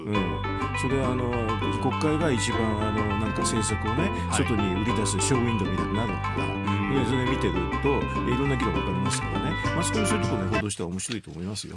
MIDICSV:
0, 0, Header, 1, 9, 480
1, 0, Start_track
1, 0, Tempo, 592885
1, 122, Time_signature, 4, 2, 24, 8
1, 8587, End_track
2, 0, Start_track
2, 0, Title_t, "Clean electric guitar"
2, 0, Program_c, 0, 27
2, 118, Note_on_c, 0, 71, 67
2, 347, Note_off_c, 0, 71, 0
2, 355, Note_on_c, 0, 69, 67
2, 483, Note_off_c, 0, 69, 0
2, 488, Note_on_c, 0, 67, 57
2, 593, Note_off_c, 0, 67, 0
2, 602, Note_on_c, 0, 71, 69
2, 722, Note_off_c, 0, 71, 0
2, 725, Note_on_c, 0, 74, 53
2, 956, Note_off_c, 0, 74, 0
2, 1076, Note_on_c, 0, 67, 68
2, 1203, Note_off_c, 0, 67, 0
2, 1203, Note_on_c, 0, 69, 59
2, 1307, Note_off_c, 0, 69, 0
2, 1311, Note_on_c, 0, 71, 59
2, 1543, Note_off_c, 0, 71, 0
2, 1549, Note_on_c, 0, 69, 55
2, 1679, Note_off_c, 0, 69, 0
2, 1683, Note_on_c, 0, 67, 55
2, 1789, Note_off_c, 0, 67, 0
2, 1789, Note_on_c, 0, 69, 64
2, 1919, Note_off_c, 0, 69, 0
2, 1923, Note_on_c, 0, 71, 52
2, 2014, Note_off_c, 0, 71, 0
2, 2024, Note_on_c, 0, 71, 75
2, 2259, Note_off_c, 0, 71, 0
2, 2278, Note_on_c, 0, 69, 69
2, 2403, Note_off_c, 0, 69, 0
2, 2403, Note_on_c, 0, 67, 57
2, 2509, Note_off_c, 0, 67, 0
2, 2513, Note_on_c, 0, 69, 73
2, 2637, Note_off_c, 0, 69, 0
2, 2640, Note_on_c, 0, 72, 55
2, 2873, Note_off_c, 0, 72, 0
2, 2883, Note_on_c, 0, 69, 60
2, 2989, Note_off_c, 0, 69, 0
2, 2989, Note_on_c, 0, 67, 70
2, 3119, Note_off_c, 0, 67, 0
2, 3121, Note_on_c, 0, 69, 64
2, 3227, Note_off_c, 0, 69, 0
2, 3231, Note_on_c, 0, 71, 63
2, 3462, Note_off_c, 0, 71, 0
2, 3611, Note_on_c, 0, 67, 57
2, 3713, Note_off_c, 0, 67, 0
2, 3716, Note_on_c, 0, 69, 69
2, 3842, Note_off_c, 0, 69, 0
2, 3854, Note_on_c, 0, 71, 51
2, 3945, Note_off_c, 0, 71, 0
2, 3955, Note_on_c, 0, 71, 75
2, 4185, Note_off_c, 0, 71, 0
2, 4199, Note_on_c, 0, 69, 71
2, 4324, Note_off_c, 0, 69, 0
2, 4332, Note_on_c, 0, 67, 61
2, 4434, Note_off_c, 0, 67, 0
2, 4438, Note_on_c, 0, 71, 74
2, 4564, Note_off_c, 0, 71, 0
2, 4577, Note_on_c, 0, 74, 57
2, 4802, Note_off_c, 0, 74, 0
2, 4813, Note_on_c, 0, 71, 62
2, 4915, Note_off_c, 0, 71, 0
2, 4929, Note_on_c, 0, 67, 71
2, 5049, Note_off_c, 0, 67, 0
2, 5054, Note_on_c, 0, 69, 62
2, 5155, Note_off_c, 0, 69, 0
2, 5167, Note_on_c, 0, 71, 60
2, 5392, Note_off_c, 0, 71, 0
2, 5403, Note_on_c, 0, 69, 66
2, 5527, Note_off_c, 0, 69, 0
2, 5532, Note_on_c, 0, 67, 59
2, 5635, Note_off_c, 0, 67, 0
2, 5641, Note_on_c, 0, 69, 71
2, 5763, Note_off_c, 0, 69, 0
2, 5766, Note_on_c, 0, 71, 57
2, 5868, Note_off_c, 0, 71, 0
2, 5878, Note_on_c, 0, 71, 73
2, 6107, Note_off_c, 0, 71, 0
2, 6121, Note_on_c, 0, 69, 70
2, 6246, Note_off_c, 0, 69, 0
2, 6247, Note_on_c, 0, 67, 65
2, 6352, Note_off_c, 0, 67, 0
2, 6360, Note_on_c, 0, 71, 75
2, 6482, Note_off_c, 0, 71, 0
2, 6485, Note_on_c, 0, 72, 61
2, 6717, Note_off_c, 0, 72, 0
2, 6732, Note_on_c, 0, 69, 62
2, 6836, Note_off_c, 0, 69, 0
2, 6845, Note_on_c, 0, 67, 70
2, 6969, Note_off_c, 0, 67, 0
2, 6981, Note_on_c, 0, 69, 57
2, 7081, Note_off_c, 0, 69, 0
2, 7093, Note_on_c, 0, 71, 68
2, 7317, Note_off_c, 0, 71, 0
2, 7332, Note_on_c, 0, 69, 65
2, 7453, Note_off_c, 0, 69, 0
2, 7460, Note_on_c, 0, 67, 63
2, 7560, Note_off_c, 0, 67, 0
2, 7570, Note_on_c, 0, 69, 70
2, 7693, Note_off_c, 0, 69, 0
2, 7700, Note_on_c, 0, 71, 59
2, 7801, Note_off_c, 0, 71, 0
2, 7939, Note_on_c, 0, 71, 58
2, 8032, Note_off_c, 0, 71, 0
2, 8180, Note_on_c, 0, 69, 62
2, 8407, Note_off_c, 0, 69, 0
2, 8530, Note_on_c, 0, 69, 69
2, 8587, Note_off_c, 0, 69, 0
2, 8587, End_track
3, 0, Start_track
3, 0, Title_t, "Clean electric guitar"
3, 0, Program_c, 1, 27
3, 7823, Note_on_c, 1, 62, 59
3, 7827, Note_on_c, 1, 71, 61
3, 8039, Note_off_c, 1, 62, 0
3, 8062, Note_off_c, 1, 71, 0
3, 8069, Note_on_c, 1, 65, 61
3, 8073, Note_on_c, 1, 74, 70
3, 8506, Note_off_c, 1, 65, 0
3, 8506, Note_off_c, 1, 74, 0
3, 8542, Note_on_c, 1, 76, 87
3, 8549, Note_on_c, 1, 67, 64
3, 8587, Note_off_c, 1, 67, 0
3, 8587, Note_off_c, 1, 76, 0
3, 8587, End_track
4, 0, Start_track
4, 0, Title_t, "Nylon-string guitar"
4, 0, Program_c, 2, 24
4, 123, Note_on_c, 2, 59, 60
4, 136, Note_on_c, 2, 62, 63
4, 139, Note_on_c, 2, 67, 70
4, 276, Note_off_c, 2, 59, 0
4, 282, Note_off_c, 2, 62, 0
4, 284, Note_off_c, 2, 67, 0
4, 363, Note_on_c, 2, 67, 41
4, 393, Note_on_c, 2, 62, 36
4, 516, Note_off_c, 2, 67, 0
4, 531, Note_off_c, 2, 62, 0
4, 845, Note_on_c, 2, 67, 46
4, 867, Note_on_c, 2, 62, 37
4, 996, Note_off_c, 2, 67, 0
4, 1007, Note_off_c, 2, 62, 0
4, 1307, Note_on_c, 2, 67, 41
4, 1333, Note_on_c, 2, 62, 42
4, 1467, Note_off_c, 2, 67, 0
4, 1480, Note_off_c, 2, 62, 0
4, 1820, Note_on_c, 2, 62, 38
4, 1963, Note_off_c, 2, 62, 0
4, 2033, Note_on_c, 2, 53, 58
4, 2040, Note_on_c, 2, 57, 70
4, 2046, Note_on_c, 2, 60, 71
4, 2058, Note_on_c, 2, 65, 69
4, 2189, Note_off_c, 2, 53, 0
4, 2193, Note_off_c, 2, 57, 0
4, 2196, Note_off_c, 2, 60, 0
4, 2202, Note_off_c, 2, 65, 0
4, 2270, Note_on_c, 2, 65, 41
4, 2278, Note_on_c, 2, 60, 41
4, 2291, Note_on_c, 2, 57, 41
4, 2428, Note_off_c, 2, 65, 0
4, 2432, Note_off_c, 2, 60, 0
4, 2438, Note_off_c, 2, 57, 0
4, 2733, Note_on_c, 2, 65, 52
4, 2743, Note_on_c, 2, 60, 42
4, 2760, Note_on_c, 2, 57, 45
4, 2899, Note_off_c, 2, 65, 0
4, 2904, Note_off_c, 2, 60, 0
4, 2913, Note_off_c, 2, 57, 0
4, 3215, Note_on_c, 2, 65, 47
4, 3229, Note_on_c, 2, 60, 43
4, 3242, Note_on_c, 2, 57, 44
4, 3380, Note_off_c, 2, 65, 0
4, 3387, Note_off_c, 2, 60, 0
4, 3394, Note_off_c, 2, 57, 0
4, 3703, Note_on_c, 2, 65, 50
4, 3718, Note_on_c, 2, 60, 43
4, 3731, Note_on_c, 2, 57, 41
4, 3864, Note_off_c, 2, 65, 0
4, 3872, Note_off_c, 2, 60, 0
4, 3878, Note_off_c, 2, 57, 0
4, 3947, Note_on_c, 2, 59, 66
4, 3959, Note_on_c, 2, 62, 69
4, 3961, Note_on_c, 2, 67, 70
4, 4106, Note_off_c, 2, 59, 0
4, 4112, Note_off_c, 2, 62, 0
4, 4113, Note_off_c, 2, 67, 0
4, 4198, Note_on_c, 2, 67, 53
4, 4227, Note_on_c, 2, 62, 37
4, 4352, Note_off_c, 2, 67, 0
4, 4366, Note_off_c, 2, 62, 0
4, 4680, Note_on_c, 2, 67, 53
4, 4702, Note_on_c, 2, 62, 44
4, 4833, Note_off_c, 2, 67, 0
4, 4844, Note_off_c, 2, 62, 0
4, 5149, Note_on_c, 2, 67, 47
4, 5174, Note_on_c, 2, 62, 43
4, 5308, Note_off_c, 2, 67, 0
4, 5320, Note_off_c, 2, 62, 0
4, 5627, Note_on_c, 2, 67, 47
4, 5653, Note_on_c, 2, 62, 41
4, 5787, Note_off_c, 2, 67, 0
4, 5800, Note_off_c, 2, 62, 0
4, 5877, Note_on_c, 2, 60, 64
4, 5879, Note_on_c, 2, 52, 67
4, 5887, Note_on_c, 2, 62, 64
4, 5895, Note_on_c, 2, 67, 64
4, 6032, Note_off_c, 2, 60, 0
4, 6033, Note_off_c, 2, 52, 0
4, 6037, Note_off_c, 2, 62, 0
4, 6041, Note_off_c, 2, 67, 0
4, 6105, Note_on_c, 2, 67, 50
4, 6113, Note_on_c, 2, 62, 46
4, 6127, Note_on_c, 2, 60, 39
4, 6267, Note_off_c, 2, 67, 0
4, 6270, Note_off_c, 2, 62, 0
4, 6277, Note_off_c, 2, 60, 0
4, 6610, Note_on_c, 2, 67, 50
4, 6618, Note_on_c, 2, 62, 52
4, 6630, Note_on_c, 2, 60, 41
4, 6759, Note_off_c, 2, 67, 0
4, 6764, Note_off_c, 2, 62, 0
4, 6770, Note_off_c, 2, 60, 0
4, 7076, Note_on_c, 2, 67, 52
4, 7089, Note_on_c, 2, 62, 48
4, 7096, Note_on_c, 2, 60, 40
4, 7233, Note_off_c, 2, 67, 0
4, 7240, Note_off_c, 2, 62, 0
4, 7243, Note_off_c, 2, 60, 0
4, 7550, Note_on_c, 2, 67, 47
4, 7569, Note_on_c, 2, 62, 45
4, 7574, Note_on_c, 2, 60, 44
4, 7711, Note_off_c, 2, 67, 0
4, 7720, Note_off_c, 2, 62, 0
4, 7723, Note_off_c, 2, 60, 0
4, 7794, Note_on_c, 2, 59, 61
4, 7802, Note_on_c, 2, 62, 63
4, 7953, Note_off_c, 2, 59, 0
4, 7957, Note_off_c, 2, 62, 0
4, 8050, Note_on_c, 2, 67, 50
4, 8075, Note_on_c, 2, 62, 39
4, 8201, Note_off_c, 2, 67, 0
4, 8214, Note_off_c, 2, 62, 0
4, 8515, Note_on_c, 2, 67, 48
4, 8545, Note_on_c, 2, 62, 39
4, 8587, Note_off_c, 2, 62, 0
4, 8587, Note_off_c, 2, 67, 0
4, 8587, End_track
5, 0, Start_track
5, 0, Title_t, "Fingered electric bass"
5, 0, Program_c, 3, 33
5, 129, Note_on_c, 3, 31, 78
5, 465, Note_off_c, 3, 31, 0
5, 493, Note_on_c, 3, 31, 62
5, 712, Note_off_c, 3, 31, 0
5, 737, Note_on_c, 3, 31, 78
5, 1052, Note_off_c, 3, 31, 0
5, 1085, Note_on_c, 3, 31, 84
5, 1422, Note_off_c, 3, 31, 0
5, 1451, Note_on_c, 3, 43, 68
5, 1670, Note_off_c, 3, 43, 0
5, 1695, Note_on_c, 3, 31, 62
5, 2011, Note_off_c, 3, 31, 0
5, 2044, Note_on_c, 3, 29, 77
5, 2381, Note_off_c, 3, 29, 0
5, 2413, Note_on_c, 3, 29, 62
5, 2631, Note_off_c, 3, 29, 0
5, 2666, Note_on_c, 3, 29, 75
5, 2976, Note_off_c, 3, 29, 0
5, 3008, Note_on_c, 3, 29, 80
5, 3343, Note_off_c, 3, 29, 0
5, 3378, Note_on_c, 3, 41, 71
5, 3593, Note_off_c, 3, 41, 0
5, 3619, Note_on_c, 3, 29, 68
5, 3932, Note_off_c, 3, 29, 0
5, 3964, Note_on_c, 3, 31, 82
5, 4301, Note_off_c, 3, 31, 0
5, 4325, Note_on_c, 3, 31, 64
5, 4547, Note_off_c, 3, 31, 0
5, 4581, Note_on_c, 3, 31, 75
5, 4894, Note_off_c, 3, 31, 0
5, 4929, Note_on_c, 3, 31, 85
5, 5264, Note_off_c, 3, 31, 0
5, 5298, Note_on_c, 3, 43, 73
5, 5514, Note_off_c, 3, 43, 0
5, 5530, Note_on_c, 3, 31, 70
5, 5849, Note_off_c, 3, 31, 0
5, 5888, Note_on_c, 3, 36, 84
5, 6224, Note_off_c, 3, 36, 0
5, 6251, Note_on_c, 3, 36, 70
5, 6471, Note_off_c, 3, 36, 0
5, 6491, Note_on_c, 3, 36, 79
5, 6810, Note_off_c, 3, 36, 0
5, 6842, Note_on_c, 3, 36, 81
5, 7182, Note_off_c, 3, 36, 0
5, 7219, Note_on_c, 3, 48, 69
5, 7436, Note_off_c, 3, 48, 0
5, 7457, Note_on_c, 3, 32, 66
5, 7775, Note_off_c, 3, 32, 0
5, 7817, Note_on_c, 3, 31, 83
5, 8500, Note_off_c, 3, 31, 0
5, 8541, Note_on_c, 3, 38, 71
5, 8587, Note_off_c, 3, 38, 0
5, 8587, End_track
6, 0, Start_track
6, 0, Title_t, "Muted clean electric guitar strokes"
6, 966, Note_on_c, 9, 29, 59
6, 1047, Note_off_c, 9, 29, 0
6, 7805, Note_on_c, 9, 29, 75
6, 7886, Note_off_c, 9, 29, 0
6, 8042, Note_on_c, 9, 29, 73
6, 8123, Note_off_c, 9, 29, 0
6, 8587, End_track
7, 0, Start_track
7, 0, Title_t, "Muted nylon-string guitar strokes"
7, 7805, Note_on_c, 9, 29, 74
7, 7886, Note_off_c, 9, 29, 0
7, 8587, End_track
8, 0, Start_track
8, 0, Title_t, "Shekere"
8, 7812, Note_on_c, 9, 82, 75
8, 7893, Note_off_c, 9, 82, 0
8, 7943, Note_on_c, 9, 82, 23
8, 8024, Note_off_c, 9, 82, 0
8, 8043, Note_on_c, 9, 82, 63
8, 8124, Note_off_c, 9, 82, 0
8, 8284, Note_on_c, 9, 82, 75
8, 8365, Note_off_c, 9, 82, 0
8, 8528, Note_on_c, 9, 82, 59
8, 8587, Note_off_c, 9, 82, 0
8, 8587, End_track
9, 0, Start_track
9, 0, Title_t, "Drums"
9, 124, Note_on_c, 9, 68, 57
9, 205, Note_off_c, 9, 68, 0
9, 496, Note_on_c, 9, 63, 53
9, 500, Note_on_c, 9, 68, 61
9, 577, Note_off_c, 9, 63, 0
9, 581, Note_off_c, 9, 68, 0
9, 736, Note_on_c, 9, 63, 54
9, 817, Note_off_c, 9, 63, 0
9, 836, Note_on_c, 9, 63, 50
9, 836, Note_on_c, 9, 64, 57
9, 843, Note_on_c, 9, 68, 55
9, 917, Note_off_c, 9, 63, 0
9, 917, Note_off_c, 9, 64, 0
9, 924, Note_off_c, 9, 68, 0
9, 1208, Note_on_c, 9, 68, 65
9, 1289, Note_off_c, 9, 68, 0
9, 1312, Note_on_c, 9, 63, 59
9, 1393, Note_off_c, 9, 63, 0
9, 1563, Note_on_c, 9, 68, 50
9, 1644, Note_off_c, 9, 68, 0
9, 1791, Note_on_c, 9, 64, 55
9, 1872, Note_off_c, 9, 64, 0
9, 2040, Note_on_c, 9, 68, 56
9, 2121, Note_off_c, 9, 68, 0
9, 2412, Note_on_c, 9, 63, 58
9, 2414, Note_on_c, 9, 68, 55
9, 2493, Note_off_c, 9, 63, 0
9, 2494, Note_off_c, 9, 68, 0
9, 2643, Note_on_c, 9, 63, 52
9, 2724, Note_off_c, 9, 63, 0
9, 2753, Note_on_c, 9, 63, 55
9, 2753, Note_on_c, 9, 64, 61
9, 2766, Note_on_c, 9, 68, 61
9, 2834, Note_off_c, 9, 63, 0
9, 2834, Note_off_c, 9, 64, 0
9, 2847, Note_off_c, 9, 68, 0
9, 3137, Note_on_c, 9, 68, 57
9, 3218, Note_off_c, 9, 68, 0
9, 3234, Note_on_c, 9, 63, 59
9, 3315, Note_off_c, 9, 63, 0
9, 3486, Note_on_c, 9, 68, 52
9, 3567, Note_off_c, 9, 68, 0
9, 3964, Note_on_c, 9, 68, 59
9, 4045, Note_off_c, 9, 68, 0
9, 4325, Note_on_c, 9, 63, 62
9, 4329, Note_on_c, 9, 68, 57
9, 4406, Note_off_c, 9, 63, 0
9, 4410, Note_off_c, 9, 68, 0
9, 4574, Note_on_c, 9, 63, 62
9, 4655, Note_off_c, 9, 63, 0
9, 4677, Note_on_c, 9, 68, 59
9, 4685, Note_on_c, 9, 63, 56
9, 4685, Note_on_c, 9, 64, 57
9, 4758, Note_off_c, 9, 68, 0
9, 4766, Note_off_c, 9, 63, 0
9, 4766, Note_off_c, 9, 64, 0
9, 5052, Note_on_c, 9, 68, 64
9, 5133, Note_off_c, 9, 68, 0
9, 5160, Note_on_c, 9, 63, 60
9, 5241, Note_off_c, 9, 63, 0
9, 5402, Note_on_c, 9, 68, 57
9, 5483, Note_off_c, 9, 68, 0
9, 5644, Note_on_c, 9, 64, 67
9, 5725, Note_off_c, 9, 64, 0
9, 5888, Note_on_c, 9, 68, 58
9, 5969, Note_off_c, 9, 68, 0
9, 6253, Note_on_c, 9, 63, 66
9, 6260, Note_on_c, 9, 68, 63
9, 6334, Note_off_c, 9, 63, 0
9, 6341, Note_off_c, 9, 68, 0
9, 6492, Note_on_c, 9, 63, 60
9, 6572, Note_off_c, 9, 63, 0
9, 6600, Note_on_c, 9, 63, 62
9, 6600, Note_on_c, 9, 64, 65
9, 6604, Note_on_c, 9, 68, 55
9, 6681, Note_off_c, 9, 63, 0
9, 6681, Note_off_c, 9, 64, 0
9, 6685, Note_off_c, 9, 68, 0
9, 6981, Note_on_c, 9, 68, 63
9, 7062, Note_off_c, 9, 68, 0
9, 7089, Note_on_c, 9, 63, 64
9, 7170, Note_off_c, 9, 63, 0
9, 7329, Note_on_c, 9, 63, 64
9, 7332, Note_on_c, 9, 68, 53
9, 7410, Note_off_c, 9, 63, 0
9, 7413, Note_off_c, 9, 68, 0
9, 7572, Note_on_c, 9, 64, 63
9, 7653, Note_off_c, 9, 64, 0
9, 7809, Note_on_c, 9, 68, 62
9, 7889, Note_off_c, 9, 68, 0
9, 8045, Note_on_c, 9, 63, 66
9, 8126, Note_off_c, 9, 63, 0
9, 8180, Note_on_c, 9, 63, 67
9, 8182, Note_on_c, 9, 68, 60
9, 8261, Note_off_c, 9, 63, 0
9, 8263, Note_off_c, 9, 68, 0
9, 8532, Note_on_c, 9, 68, 58
9, 8539, Note_on_c, 9, 64, 64
9, 8587, Note_off_c, 9, 64, 0
9, 8587, Note_off_c, 9, 68, 0
9, 8587, End_track
0, 0, End_of_file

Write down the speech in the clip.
うん。それはあの国会が一番あのなんか政策をね、はい、外に売り出すショーウィンドウみたくなるから、それ見てるといろんな議論分かりますからねマスコミそういうところね報道したら面白いと思いますよ。